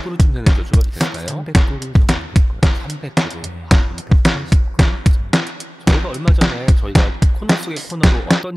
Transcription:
0.20 kick medium
0.20 closed hi-hat medium
0.46 kick medium
0.46 snare medium
0.46 closed hi-hat medium
0.73 kick medium
0.73 closed hi-hat medium
1.01 snare medium
1.01 closed hi-hat medium
1.14 closed hi-hat medium
1.28 closed hi-hat medium
1.55 kick medium
1.55 snare medium
1.55 closed hi-hat medium
1.82 closed hi-hat medium
1.95 kick loud
2.09 snare medium
2.09 closed hi-hat medium
2.36 kick medium
2.36 closed hi-hat medium
2.63 kick medium
2.63 snare medium
2.63 closed hi-hat medium
2.90 closed hi-hat medium
3.17 snare medium
3.17 closed hi-hat medium
3.30 closed hi-hat medium
3.44 closed hi-hat medium
3.71 kick loud
3.71 snare medium
3.71 closed hi-hat medium
3.98 closed hi-hat medium
4.11 kick loud
4.25 snare medium
4.25 closed hi-hat medium
4.52 kick medium
4.52 closed hi-hat medium
4.79 kick medium
4.79 snare medium
4.79 closed hi-hat medium
5.06 kick medium
5.06 closed hi-hat medium
5.33 snare medium
5.33 closed hi-hat medium
5.47 closed hi-hat medium
5.60 closed hi-hat medium
5.87 kick loud
5.87 snare medium
5.87 closed hi-hat loud
6.14 closed hi-hat medium
6.28 kick loud
6.41 snare medium
6.41 closed hi-hat medium
6.68 kick loud
6.68 closed hi-hat medium
6.95 kick loud
6.95 snare medium
6.95 closed hi-hat medium
7.22 kick medium
7.22 closed hi-hat medium
7.49 snare medium
7.49 closed hi-hat medium
7.63 closed hi-hat medium
7.76 open hi-hat medium
7.90 closed hi-hat medium
8.03 kick loud
8.03 snare medium
8.03 closed hi-hat medium
8.30 snare medium
8.30 closed hi-hat medium

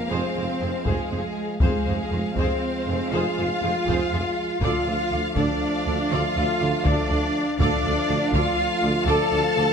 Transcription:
0.00 1.58 F3 soft
0.00 1.57 G#3 soft
0.00 0.11 A#3 medium
0.00 0.11 A#4 medium
0.00 1.57 F5 soft
0.00 impact medium
0.10 0.21 F1 soft
0.10 0.19 F2 medium
0.10 0.84 C4 soft
0.10 0.86 C4 medium
0.10 0.34 G#4 medium
0.10 0.35 C5 medium
0.10 0.87 C5 medium
0.36 0.46 F1 soft
0.36 0.44 F2 soft
0.36 0.44 G#4 soft
0.36 0.44 C5 soft
0.60 0.71 F1 soft
0.60 0.69 F2 soft
0.60 0.68 G#4 soft
0.60 0.68 C5 soft
0.85 0.96 F1 medium
0.85 0.93 F2 medium
0.85 1.60 G#3 medium
0.85 1.09 G#4 soft
0.85 1.61 G#4 medium
0.85 1.09 C5 soft
0.85 taiko medium
1.10 1.21 F1 soft
1.10 1.18 F2 soft
1.10 1.20 G#4 soft
1.10 1.19 C5 soft
1.60 1.72 F1 soft
1.60 1.70 F2 medium
1.60 4.57 F3 soft
1.60 4.58 G#3 soft
1.60 2.35 G#3 medium
1.60 1.84 G#4 soft
1.60 2.35 G#4 medium
1.60 1.84 C5 medium
1.60 4.59 F5 soft
1.60 taiko medium
1.86 1.97 F1 soft
1.86 1.95 F2 soft
1.86 1.95 G#4 soft
1.86 1.94 C5 soft
2.11 2.22 F1 soft
2.11 2.19 F2 soft
2.11 2.19 G#4 soft
2.11 2.19 C5 soft
2.34 2.43 F2 medium
2.34 3.11 C4 medium
2.34 2.60 G#4 soft
2.34 2.60 C5 medium
2.34 taiko medium
2.38 2.48 F1 soft
2.38 3.14 C5 medium
2.87 2.97 F1 soft
2.87 2.95 F2 soft
2.87 2.96 G#4 soft
2.87 2.96 C5 soft
3.12 3.23 F1 medium
3.12 3.20 F2 medium
3.12 4.48 F4 medium
3.12 4.61 F4 medium
3.12 3.36 G#4 medium
3.12 3.36 C5 medium
3.12 4.62 F5 medium
3.37 3.49 F1 soft
3.37 3.45 F2 soft
3.37 3.46 G#4 soft
3.37 3.46 C5 soft
3.62 3.73 F1 soft
3.62 3.70 F2 soft
3.62 3.71 G#4 soft
3.62 3.71 C5 soft
3.86 3.98 F1 medium
3.86 3.94 F2 medium
3.86 4.11 G#4 medium
3.86 4.11 C5 medium
3.86 taiko medium
4.11 4.23 F1 soft
4.11 4.19 F2 soft
4.11 4.20 G#4 soft
4.11 4.20 C5 soft
4.61 4.69 D2 medium
4.61 4.73 D2 medium
4.61 7.44 F3 soft
4.61 7.44 A3 soft
4.61 5.36 F4 medium
4.61 5.37 F4 medium
4.61 4.85 A4 medium
4.61 4.85 D5 medium
4.61 5.36 F5 medium
4.61 7.57 F5 medium
4.61 taiko medium
4.86 4.94 D2 soft
4.86 4.98 D2 soft
4.86 4.95 A4 soft
4.86 4.94 D5 soft
5.11 5.19 D2 soft
5.11 5.23 D2 soft
5.11 5.19 A4 soft
5.11 5.19 D5 soft
5.36 5.44 D2 medium
5.36 5.48 D2 medium
5.36 6.10 D4 medium
5.36 5.60 A4 medium
5.36 5.60 D5 medium
5.36 taiko medium
5.40 6.13 D5 medium
5.86 5.94 D2 soft
5.86 5.97 D2 soft
5.86 5.94 A4 medium
5.86 5.94 D5 soft
6.11 6.19 D2 medium
6.11 6.22 D2 medium
6.11 6.86 F4 medium
6.11 6.85 F4 medium
6.11 6.34 A4 medium
6.11 6.34 D5 medium
6.11 6.87 F5 medium
6.36 6.44 D2 soft
6.36 6.47 D2 soft
6.36 6.45 A4 soft
6.36 6.45 D5 medium
6.61 6.69 D2 soft
6.61 6.71 D2 soft
6.61 6.69 A4 soft
6.61 6.69 D5 medium
6.85 6.93 D2 medium
6.85 6.96 D2 medium
6.85 7.58 D4 medium
6.85 7.59 D4 medium
6.85 7.09 A4 medium
6.85 7.58 D5 medium
6.85 7.09 D5 medium
6.85 taiko medium
7.10 7.18 D2 medium
7.10 7.21 D2 soft
7.10 7.18 A4 medium
7.10 7.18 D5 medium
7.59 7.67 D2 medium
7.59 7.70 D2 medium
7.59 9.73 F3 medium
7.59 9.73 A3 medium
7.59 8.32 D4 medium
7.59 8.34 D4 medium
7.59 7.83 A4 medium
7.59 8.32 D5 medium
7.59 7.83 D5 medium
7.59 9.73 F5 medium
7.59 taiko medium
7.84 7.94 D2 medium
7.84 7.93 D2 soft
7.84 7.92 A4 soft
7.84 7.93 D5 soft
8.09 8.19 D2 medium
8.09 8.17 D2 soft
8.09 8.17 A4 medium
8.09 8.17 D5 medium
8.33 8.41 D2 medium
8.33 8.43 D2 medium
8.33 9.08 F4 medium
8.33 8.57 A4 medium
8.33 8.57 D5 medium
8.33 9.06 F5 medium
8.33 taiko medium
8.82 8.90 D2 medium
8.82 8.93 D2 medium
8.82 8.92 A4 medium
8.82 8.91 D5 medium
9.05 9.15 D2 medium
9.05 9.17 D2 medium
9.05 9.73 A4 loud
9.05 9.31 A4 medium
9.05 9.73 A4 medium
9.05 9.31 D5 medium
9.05 9.73 A5 loud
9.32 9.40 D2 medium
9.32 9.42 D2 medium
9.32 9.41 A4 medium
9.32 9.41 D5 medium
9.56 9.64 D2 medium
9.56 9.67 D2 medium
9.56 9.65 A4 medium
9.56 9.65 D5 medium

